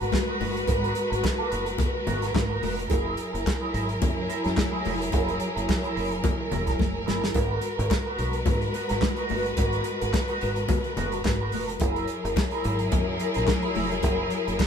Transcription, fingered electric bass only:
0.01 0.11 G#1 medium
0.41 0.63 G1 medium
0.69 0.91 G#1 loud
1.12 1.22 G#1 medium
1.52 1.75 F#1 medium
2.08 2.30 G#1 medium
2.35 2.58 G#1 medium
2.63 2.86 F1 loud
2.91 3.13 F#1 loud
3.34 3.44 F#1 medium
3.74 3.97 G#1 medium
4.02 4.25 F#2 loud
4.46 4.55 F#2 loud
4.86 5.08 F1 loud
5.13 5.36 F#1 loud
5.57 5.66 F#1 medium
5.97 6.19 F#1 medium
6.53 6.75 E1 medium
6.80 7.02 F#1 medium
7.08 7.30 G1 medium
7.36 7.58 G#1 loud
7.79 7.89 G#1 loud
8.19 8.41 B1 medium
8.47 8.69 G#2 loud
8.91 9.00 G#1 medium
9.31 9.53 G1 medium
9.58 9.80 G#1 loud
10.02 10.12 G#1 medium
10.43 10.65 G#1 loud
10.98 11.20 F#1 medium
11.25 11.54 G#1 loud
11.54 11.76 F1 loud
11.81 12.03 F#1 loud
12.25 12.34 F#1 loud
12.65 12.87 G#1 loud
12.92 13.15 F#2 loud
13.36 13.46 A#1 medium
13.76 13.99 F1 medium
14.04 14.26 F#1 loud
14.48 14.58 F#1 medium

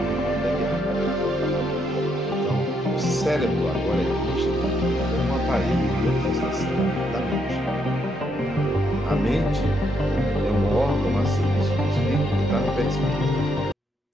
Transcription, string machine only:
0.00 2.32 D3 medium
0.00 2.32 G3 medium
0.00 3.28 C4 medium
0.00 3.43 F4 medium
0.00 4.61 A4 medium
2.32 8.03 C3 medium
2.63 8.03 F3 medium
2.79 10.32 A#3 medium
2.94 9.12 G4 medium
3.45 8.04 D#4 medium
8.04 13.72 D3 medium
8.14 13.72 C4 medium
8.24 13.72 F4 medium
8.36 13.72 G3 medium
8.73 13.72 A#5 medium

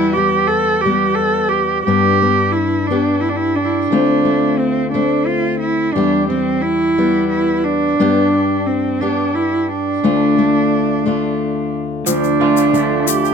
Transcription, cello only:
0.00 0.15 E4 medium
0.13 0.49 G4 medium
0.47 0.83 A4 medium
0.81 1.16 G4 medium
1.15 1.50 A4 medium
1.49 1.83 G4 medium
1.83 2.53 G4 medium
2.52 2.88 E4 medium
2.87 3.22 D4 medium
3.20 3.31 E4 medium
3.29 3.37 D4 medium
3.36 3.57 E4 medium
3.55 3.66 D4 medium
3.64 4.59 D4 medium
3.64 3.69 E4 medium
4.58 4.91 C4 medium
4.92 5.28 D4 medium
5.26 5.60 F4 medium
5.60 5.94 E4 medium
5.93 6.28 D4 medium
6.29 6.63 C4 medium
6.61 7.29 E4 medium
7.29 7.66 E4 medium
7.64 8.68 D4 medium
8.66 9.02 C4 medium
9.01 9.36 D4 medium
9.35 9.70 E4 medium
9.69 11.72 D4 medium
12.09 13.10 D4 medium
13.09 13.33 G4 medium

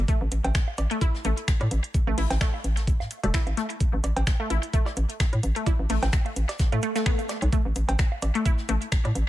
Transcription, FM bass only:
0.21 0.28 A1 loud
0.32 0.40 A1 medium
0.44 0.52 A1 medium
0.78 0.87 A1 medium
1.25 1.33 A1 medium
1.61 1.68 A2 loud
1.71 1.80 A1 loud
2.07 2.14 A1 loud
2.18 2.26 A1 medium
2.30 2.38 A1 loud
2.64 3.02 A1 medium
3.00 3.07 A2 loud
3.24 3.31 E1 loud
3.47 3.54 A1 medium
3.93 4.00 A1 loud
4.04 4.12 A1 medium
4.17 4.24 A1 medium
4.50 4.59 A1 medium
4.97 5.06 A1 medium
5.33 5.40 A2 loud
5.43 5.52 A1 loud
5.79 5.87 A1 loud
5.90 5.99 A1 medium
6.03 6.10 A1 loud
6.36 6.45 A1 medium
6.72 6.79 A2 medium
7.42 7.49 B1 loud
7.65 7.73 A1 loud
7.76 7.85 A1 medium
7.89 7.96 A1 medium
8.22 8.31 A1 medium
8.69 8.78 A1 medium
9.05 9.12 A2 loud
9.15 9.24 A1 loud

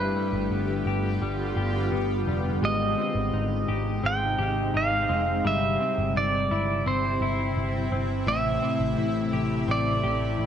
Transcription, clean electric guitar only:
0.00 2.63 G2 loud
0.00 0.87 G4 medium
0.16 1.21 G3 medium
0.52 1.91 B3 medium
0.87 1.56 G4 medium
1.22 2.27 G3 medium
1.57 3.68 G4 medium
1.92 2.69 B3 medium
2.27 2.98 G3 medium
2.63 5.44 G#3 medium
2.98 4.03 C4 medium
3.33 4.73 D#4 medium
3.68 4.38 G4 medium
4.03 5.09 C4 medium
4.38 6.51 G4 medium
4.74 5.52 D#4 medium
5.09 5.80 C4 medium
5.45 8.30 G3 medium
5.81 6.86 C4 medium
6.51 7.21 E4 medium
6.86 7.92 C4 medium
7.22 8.98 E4 medium
7.92 8.62 C4 medium
8.27 10.46 A2 loud
8.62 9.68 C4 medium
8.98 10.38 E4 medium
9.33 10.03 G4 medium
9.68 10.46 C4 medium
10.03 10.46 G4 medium
10.39 10.46 E4 medium

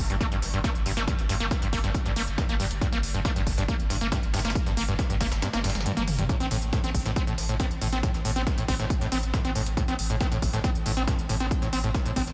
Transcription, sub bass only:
0.10 0.20 G1 medium
0.32 0.42 G1 medium
0.42 0.53 G1 loud
0.53 0.64 G1 medium
0.75 0.85 G1 medium
0.86 0.96 G1 loud
0.97 1.07 G1 medium
1.19 1.29 G1 medium
1.29 1.40 G1 loud
1.40 1.51 G1 medium
1.62 1.72 G1 medium
1.73 1.83 G1 loud
1.84 1.94 G1 medium
2.06 2.16 G1 medium
2.16 2.27 G1 loud
2.27 2.38 G1 medium
2.49 2.59 G1 medium
2.60 2.70 G1 loud
2.71 2.81 G1 medium
2.92 3.03 G1 medium
3.03 3.14 G1 loud
3.14 3.25 G1 medium
3.36 3.46 G1 medium
3.47 3.57 G1 loud
3.58 3.68 G1 medium
3.79 3.90 G1 medium
3.90 4.01 G1 loud
4.01 4.12 G1 medium
4.23 4.33 G1 medium
4.34 4.44 G1 loud
4.45 4.55 G1 medium
4.66 4.76 G1 medium
4.77 4.88 G1 loud
4.88 4.99 G1 medium
5.10 5.20 G1 medium
5.21 5.31 G1 loud
5.32 5.42 G1 medium
5.53 5.63 G1 medium
5.64 5.75 G1 loud
5.75 5.86 G1 medium
5.97 6.07 G1 medium
6.08 6.18 G1 loud
6.19 6.29 G1 medium
6.40 6.50 A1 medium
6.51 6.62 A1 loud
6.62 6.73 A1 medium
6.84 6.94 A1 medium
6.94 7.05 A1 loud
7.06 7.16 A1 medium
7.27 7.37 A1 medium
7.38 7.48 A1 loud
7.49 7.59 A1 medium
7.71 7.81 A1 medium
7.81 7.92 A1 loud
7.93 8.03 A1 medium
8.14 8.24 A1 medium
8.25 8.35 A1 loud
8.36 8.46 A1 medium
8.58 8.68 A1 medium
8.68 8.79 A1 loud
8.79 8.90 A1 medium
9.01 9.11 A1 medium
9.12 9.22 A1 loud
9.23 9.33 A1 medium
9.45 9.55 A1 medium
9.55 9.66 A1 loud
9.66 9.77 A1 medium
9.88 9.98 A1 medium
9.99 10.09 A1 loud
10.10 10.20 A1 medium
10.32 10.42 A1 medium
10.42 10.53 A1 loud
10.53 10.64 A1 medium
10.75 10.85 A1 medium
10.86 10.96 A1 loud
10.97 11.07 A1 medium
11.19 11.29 A1 medium
11.29 11.40 A1 loud
11.40 11.51 A1 medium
11.62 11.72 A1 medium
11.73 11.83 A1 loud
11.84 11.94 A1 medium
12.06 12.16 A1 medium
12.16 12.27 A1 loud
12.27 12.33 A1 medium

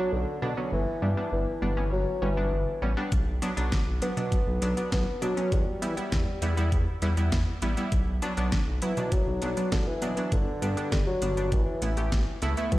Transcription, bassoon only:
0.00 0.14 F#3 loud
0.12 0.42 D3 medium
0.42 0.70 D3 medium
0.72 1.28 E3 loud
1.33 1.88 E3 medium
1.92 2.24 F#3 loud
2.22 2.82 E3 medium
4.02 4.88 B3 loud
4.92 5.24 B3 loud
5.22 5.54 F#3 medium
5.52 7.32 G3 loud
8.82 9.14 E3 medium
9.12 9.72 F#3 loud
9.72 9.89 D3 medium
9.87 10.34 E3 loud
10.32 10.94 D3 loud
10.92 11.06 G3 loud
11.07 11.49 F#3 loud
11.52 12.38 E3 medium
12.72 12.78 E3 medium

